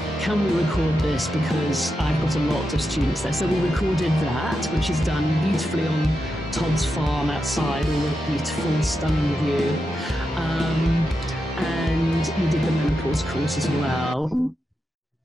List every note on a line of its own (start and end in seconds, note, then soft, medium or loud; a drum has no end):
0.00 0.63 D#2 medium
0.00 0.25 D#3 medium
0.00 0.47 D#3 loud
0.00 0.24 G3 medium
0.00 0.48 G3 medium
0.00 0.48 A#3 loud
0.00 0.24 A#3 medium
0.00 0.21 D4 medium
0.00 0.49 D#4 loud
0.00 0.23 D#4 medium
0.00 0.24 D5 medium
0.24 0.47 D#3 medium
0.24 0.48 G3 medium
0.24 0.49 A#3 medium
0.24 0.48 C4 medium
0.24 0.50 D#4 loud
0.24 0.48 C5 medium
0.49 0.98 D#3 medium
0.49 0.76 G3 medium
0.49 0.85 A#3 medium
0.49 0.74 A#3 medium
0.49 0.73 D#4 medium
0.49 0.85 A#4 medium
0.49 snare loud
0.49 crash medium
0.74 0.97 D#2 loud
0.74 1.00 G3 medium
0.74 0.99 A#3 medium
0.74 0.98 D#4 medium
0.74 kick medium
0.99 1.89 F2 loud
0.99 1.48 F3 loud
0.99 1.23 A3 medium
0.99 1.26 A3 medium
0.99 1.25 C4 loud
0.99 1.23 F4 loud
0.99 1.25 A4 medium
0.99 kick loud
0.99 crash medium
1.23 1.51 C4 medium
1.23 1.47 D4 medium
1.23 1.51 F4 medium
1.23 1.49 D5 medium
1.28 1.50 A3 medium
1.49 1.99 F3 medium
1.49 1.77 A3 medium
1.49 1.85 C4 medium
1.49 1.76 C4 loud
1.49 1.75 F4 medium
1.49 1.89 C5 medium
1.49 snare loud
1.49 crash medium
1.76 1.99 F3 medium
1.76 2.01 A3 medium
1.76 2.00 C4 medium
1.76 1.99 F4 medium
1.88 2.23 A#3 medium
1.88 2.23 A#4 medium
2.00 2.67 C2 loud
2.00 2.27 C3 medium
2.00 2.27 G3 medium
2.00 2.25 C4 loud
2.00 2.25 E4 loud
2.00 kick loud
2.00 crash medium
2.26 2.51 C3 medium
2.26 2.52 G3 medium
2.26 2.50 A3 medium
2.26 2.52 C4 medium
2.26 2.53 E4 medium
2.26 2.50 A4 medium
2.50 3.00 C3 medium
2.50 2.87 G3 medium
2.50 2.77 G3 medium
2.50 2.77 C4 medium
2.50 2.75 E4 medium
2.50 2.86 G4 medium
2.50 snare loud
2.50 crash medium
2.76 2.98 A1 loud
2.76 2.98 C3 medium
2.76 3.01 G3 medium
2.76 3.01 C4 medium
2.76 3.00 E4 medium
2.76 kick medium
3.01 3.68 C2 loud
3.01 3.50 C3 loud
3.01 3.28 G3 medium
3.01 3.27 C4 loud
3.01 3.25 E4 loud
3.01 3.26 E4 medium
3.01 3.26 E5 loud
3.01 kick loud
3.01 crash medium
3.26 3.51 G3 medium
3.26 3.51 C4 medium
3.26 3.52 E4 medium
3.26 3.51 G4 medium
3.26 3.50 G5 medium
3.51 3.75 C3 medium
3.51 3.76 G3 medium
3.51 3.76 C4 loud
3.51 3.76 E4 loud
3.51 3.88 F5 loud
3.51 snare loud
3.51 crash medium
3.55 3.89 F4 medium
3.76 4.66 D#2 loud
3.76 4.01 D#3 medium
3.76 4.02 G3 medium
3.76 4.03 A#3 medium
3.76 4.03 D#4 medium
3.76 kick loud
3.92 4.03 D#4 medium
3.92 4.04 D#5 loud
4.02 4.28 D#3 medium
4.02 4.28 G3 medium
4.02 4.27 A#3 medium
4.02 4.26 D#4 medium
4.02 4.30 G5 loud
4.02 crash medium
4.06 4.28 G4 medium
4.27 4.51 D#3 medium
4.27 4.52 G3 medium
4.27 4.53 A#3 medium
4.27 4.54 D#4 loud
4.27 4.55 A#5 loud
4.32 4.53 A#4 medium
4.52 5.02 D#3 medium
4.52 4.79 G3 medium
4.52 4.77 A#3 medium
4.52 4.77 D#4 medium
4.52 4.90 G4 medium
4.52 snare loud
4.52 crash medium
4.56 4.94 G5 medium
4.77 5.00 D#2 medium
4.77 5.03 G3 medium
4.77 5.02 A#3 medium
4.77 5.02 D#4 medium
4.77 kick medium
4.94 5.04 F4 medium
4.94 5.05 F5 medium
5.02 5.92 F2 loud
5.02 5.51 F3 medium
5.02 5.29 A3 loud
5.02 5.28 C4 loud
5.02 5.27 F4 loud
5.02 kick loud
5.02 crash medium
5.07 5.30 C4 medium
5.07 5.31 C5 loud
5.28 5.53 A3 medium
5.28 5.53 C4 medium
5.28 5.54 E4 medium
5.28 5.54 F4 medium
5.32 5.56 E5 medium
5.52 6.02 F3 medium
5.52 5.79 A3 loud
5.52 5.78 C4 medium
5.52 5.76 F4 loud
5.52 snare loud
5.52 crash medium
5.56 5.79 D4 medium
5.56 5.81 D5 loud
5.78 6.03 F3 medium
5.78 6.04 A3 medium
5.78 6.03 C4 medium
5.78 6.02 F4 medium
5.78 6.06 C5 medium
5.83 6.05 C4 medium
6.03 6.27 C2 loud
6.03 6.30 C3 medium
6.03 6.29 G3 loud
6.03 6.28 C4 medium
6.03 6.27 E4 loud
6.03 6.78 E5 loud
6.03 kick loud
6.03 crash medium
6.09 6.79 E4 medium
6.29 6.53 A1 medium
6.29 6.54 C3 medium
6.29 6.55 G3 medium
6.29 6.56 C4 medium
6.29 6.56 E4 medium
6.55 6.78 A#1 medium
6.55 7.05 C3 medium
6.55 6.81 G3 medium
6.55 6.80 C4 medium
6.55 6.78 E4 medium
6.55 snare loud
6.55 crash medium
6.80 7.04 C2 medium
6.80 7.03 C3 medium
6.80 7.06 G3 medium
6.80 7.05 C4 medium
6.80 7.04 E4 medium
6.80 kick medium
7.06 7.73 C2 medium
7.06 7.57 C3 medium
7.06 7.34 G3 loud
7.06 7.33 C4 loud
7.06 7.31 C4 medium
7.06 7.32 E4 loud
7.06 7.33 C5 loud
7.06 kick loud
7.06 crash medium
7.32 7.58 G3 medium
7.32 7.59 C4 medium
7.32 7.60 E4 medium
7.32 7.56 E4 medium
7.32 7.55 E5 medium
7.57 7.81 C3 medium
7.57 7.82 G3 loud
7.57 7.83 C4 loud
7.57 7.94 D#4 medium
7.57 7.95 D#5 medium
7.57 snare loud
7.57 crash medium
7.61 7.83 E4 medium
7.81 8.72 D#2 loud
7.81 8.56 D#3 medium
7.81 8.10 A#3 medium
7.81 8.10 D#4 medium
7.81 kick loud
7.81 crash loud
7.85 8.08 D#3 medium
7.85 8.09 G3 medium
7.96 8.31 D4 medium
7.96 8.32 D5 medium
8.07 8.36 D#3 medium
8.07 8.34 G3 medium
8.07 crash medium
8.11 8.33 A#3 medium
8.11 8.33 D#4 medium
8.33 8.59 D#3 medium
8.33 8.61 G3 medium
8.33 8.61 A#3 medium
8.33 8.57 C4 medium
8.33 8.61 D#4 loud
8.33 8.59 C5 medium
8.57 9.08 D#3 medium
8.57 8.83 G3 medium
8.57 8.82 A#3 medium
8.57 8.94 A#3 medium
8.57 8.93 A#4 medium
8.57 snare loud
8.57 crash medium
8.62 8.86 G3 medium
8.62 8.85 A#3 medium
8.62 8.84 D#4 medium
8.83 9.06 D#2 medium
8.83 9.09 A#3 medium
8.83 9.08 D#4 medium
8.83 kick medium
8.88 9.09 G3 medium
9.06 9.99 F2 loud
9.06 9.59 F3 medium
9.06 9.33 A3 medium
9.06 9.36 A3 medium
9.06 9.34 C4 loud
9.06 9.33 F4 loud
9.06 9.34 A4 loud
9.06 kick loud
9.06 crash medium
9.34 9.60 A3 medium
9.34 9.61 C4 medium
9.34 9.60 D4 medium
9.34 9.61 F4 medium
9.34 9.59 D5 medium
9.59 10.08 F3 medium
9.59 9.86 A3 loud
9.59 9.95 C4 medium
9.59 9.84 C4 loud
9.59 9.98 C5 loud
9.59 snare loud
9.59 crash medium
9.63 9.83 F4 medium
9.84 10.10 F3 medium
9.84 10.09 A3 medium
9.84 10.09 C4 medium
9.84 10.08 F4 medium
9.95 10.34 A#4 loud
9.99 10.34 A#3 medium
10.09 10.77 C2 loud
10.09 10.36 C3 medium
10.09 10.36 G3 medium
10.09 10.35 C4 loud
10.09 10.34 E4 medium
10.09 kick loud
10.09 crash medium
10.35 10.59 C3 medium
10.35 10.60 G3 medium
10.35 10.60 A3 medium
10.35 10.61 C4 medium
10.35 10.62 E4 loud
10.35 10.59 A4 medium
10.60 11.10 C3 medium
10.60 10.89 G3 medium
10.60 10.97 G3 medium
10.60 10.87 C4 medium
10.60 10.86 E4 medium
10.60 10.96 G4 medium
10.60 snare loud
10.60 crash medium
10.86 11.08 A1 loud
10.86 11.09 C3 medium
10.86 11.11 C4 medium
10.86 11.10 E4 medium
10.86 kick medium
10.90 11.12 G3 medium
11.07 11.78 C2 loud
11.07 11.59 G3 loud
11.07 11.34 E4 medium
11.07 11.32 E5 loud
11.07 crash medium
11.11 11.60 C3 medium
11.11 11.38 G3 loud
11.11 11.38 C4 loud
11.11 11.36 E4 loud
11.11 kick loud
11.33 11.60 G4 medium
11.33 11.58 G5 loud
11.37 11.62 G3 medium
11.37 11.62 C4 medium
11.37 11.63 E4 medium
11.60 11.86 C3 loud
11.60 11.86 G3 loud
11.60 11.86 C4 loud
11.60 11.99 F4 medium
11.60 11.96 F5 loud
11.60 snare loud
11.60 crash medium
11.65 11.87 E4 loud
11.86 12.77 D#2 loud
11.86 12.61 D#3 loud
11.86 12.12 G3 medium
11.86 12.13 A#3 medium
11.86 12.14 D#4 medium
11.86 kick loud
11.90 12.11 D#3 medium
11.99 12.37 D#4 medium
11.99 12.35 D#5 loud
12.12 12.39 D#3 medium
12.12 12.37 G3 medium
12.12 12.37 A#3 medium
12.12 12.36 D#4 medium
12.12 crash medium
12.37 12.62 D#3 medium
12.37 12.63 G3 medium
12.37 12.64 A#3 loud
12.37 12.62 D4 medium
12.37 12.65 D#4 loud
12.37 12.59 D5 loud
12.60 13.12 D#3 medium
12.60 12.99 C4 medium
12.60 12.97 C5 medium
12.60 snare loud
12.60 crash medium
12.64 12.88 G3 medium
12.64 12.88 A#3 medium
12.64 12.86 D#4 medium
12.87 13.11 D#2 loud
12.87 13.13 G3 medium
12.87 13.13 A#3 medium
12.87 13.12 D#4 medium
12.87 kick medium
13.13 14.03 F2 loud
13.13 13.62 F3 medium
13.13 13.39 A3 medium
13.13 13.37 A3 medium
13.13 13.39 C4 loud
13.13 13.37 F4 loud
13.13 13.35 A4 loud
13.13 kick loud
13.13 crash medium
13.35 13.85 C4 medium
13.35 13.65 F4 medium
13.35 13.87 C5 medium
13.40 13.63 A3 medium
13.40 13.64 C4 medium
13.63 14.13 F3 medium
13.63 13.90 A3 medium
13.63 13.90 C4 loud
13.63 13.88 F4 loud
13.63 snare loud
13.63 crash medium
13.88 14.14 A3 medium
13.88 14.14 C4 medium
13.88 14.13 F4 medium
13.88 14.14 C5 medium
13.92 14.14 F3 medium